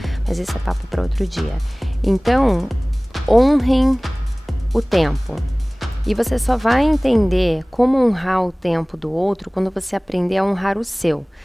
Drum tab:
HH |x-x-o-x-x-x-oxx-x-x-o-x-x-x-o-x-|x-x-o-x-x-x-oxx-x-x-o-x-x-x-o-x-|x-x-o-x-x-x-oxx-x-x-o-x-x-x-o-x-|x-x-o-x-x-x-oxx-x-x-o-x-x-x-o-x-|
CP |--------x---------------x-------|--------x---------------x-------|--------x---------------x-------|--------x-------------x-x-------|
BD |o-------o-------o-------o-------|o-------o-------o-------o-------|o-------o-------o-------o-------|o-------o-------o-------o-------|

HH |--------------------------------|--------------------------------|
CP |--------------------------------|--------------------------------|
BD |o-------------------------------|--------------------------------|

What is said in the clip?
Mas esse é papo para outro dia. Então, honrem o tempo. E você só vai entender como honrar o tempo do outro quando você aprender a honrar o seu.